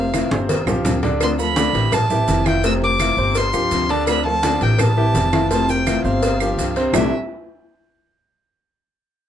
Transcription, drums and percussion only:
0.14 cowbell, high conga, claves, maracas
0.31 high conga, maracas
0.49 cowbell, high conga, maracas
0.67 low conga, claves, maracas
0.85 cowbell, low conga, maracas
1.03 cowbell, low conga, maracas
1.21 cowbell, high conga, claves, maracas
1.39 high conga, maracas
1.56 cowbell, high conga, maracas
1.74 cowbell, high conga, maracas
1.92 cowbell, high conga, low conga, claves, maracas
2.10 high conga, low conga, maracas
2.28 cowbell, high conga, maracas
2.46 cowbell, high conga, claves, maracas
2.64 cowbell, high conga, maracas
2.82 high conga
2.99 cowbell, high conga, claves, maracas
3.17 high conga, maracas
3.35 cowbell, high conga, maracas
3.53 high conga, claves, maracas
3.71 cowbell, high conga, maracas
3.89 cowbell, high conga, maracas
4.07 cowbell, high conga, claves, maracas
4.25 high conga
4.43 cowbell, high conga, maracas
4.61 cowbell, high conga, maracas
4.79 cowbell, high conga, low conga, claves, maracas
4.97 high conga
5.15 cowbell, high conga, maracas
5.33 cowbell, high conga, claves, maracas
5.51 cowbell, high conga, maracas
5.69 high conga, maracas
5.87 cowbell, high conga, claves, maracas
6.05 high conga, maracas
6.23 cowbell, high conga, maracas
6.40 high conga, claves, maracas
6.58 cowbell, high conga, maracas
6.76 cowbell, high conga, maracas
6.93 low bongo, low conga, claves, maracas

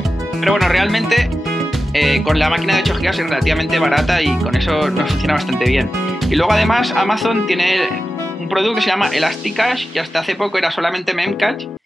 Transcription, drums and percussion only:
0.05 kick, closed hi-hat, tambourine, shaker
0.20 closed hi-hat, shaker
0.33 open hi-hat, tambourine, shaker
0.48 closed hi-hat, shaker
0.61 kick, snare, clap, closed hi-hat, tambourine, shaker
0.76 closed hi-hat, shaker
0.89 open hi-hat, tambourine, shaker
1.04 closed hi-hat, shaker
1.17 kick, closed hi-hat, tambourine, shaker
1.32 closed hi-hat, shaker
1.46 open hi-hat, shaker
1.60 closed hi-hat, shaker
1.73 kick, snare, clap, closed hi-hat, tambourine, shaker
1.88 closed hi-hat, shaker
2.01 open hi-hat, tambourine, shaker
2.16 closed hi-hat, shaker
2.29 kick, closed hi-hat, tambourine, shaker
2.44 closed hi-hat, shaker
2.57 open hi-hat, tambourine, shaker
2.72 closed hi-hat, shaker
2.85 kick, snare, clap, closed hi-hat, tambourine, shaker
3.00 closed hi-hat, shaker
3.13 open hi-hat, tambourine, shaker
3.28 closed hi-hat, shaker
3.41 kick, closed hi-hat, tambourine, shaker
3.56 closed hi-hat, shaker
3.70 open hi-hat, tambourine, shaker
3.84 closed hi-hat, shaker
3.97 kick, snare, clap, closed hi-hat, tambourine, shaker
4.12 closed hi-hat, shaker
4.25 open hi-hat, tambourine, shaker
4.40 closed hi-hat, shaker
4.53 kick, closed hi-hat, shaker
4.68 closed hi-hat, shaker
4.82 open hi-hat, tambourine, shaker
4.96 closed hi-hat, shaker
5.10 kick, snare, clap, closed hi-hat, tambourine, shaker
5.25 closed hi-hat, shaker
5.37 open hi-hat, tambourine, shaker
5.52 closed hi-hat, shaker
5.66 kick, closed hi-hat, tambourine, shaker
5.81 closed hi-hat, shaker
5.94 open hi-hat, tambourine, shaker
6.09 closed hi-hat, shaker
6.22 kick, snare, clap, closed hi-hat, tambourine, shaker
6.37 closed hi-hat, shaker
6.50 open hi-hat, tambourine, shaker
6.65 closed hi-hat, shaker

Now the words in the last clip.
Pero bueno, realmente eh, con la máquina de 8 gigas es relativamente barata y con eso nos funciona bastante bien. Y luego además Amazon tiene un producto que se llama Elasticache, que hasta hace poco era solamente Memcache.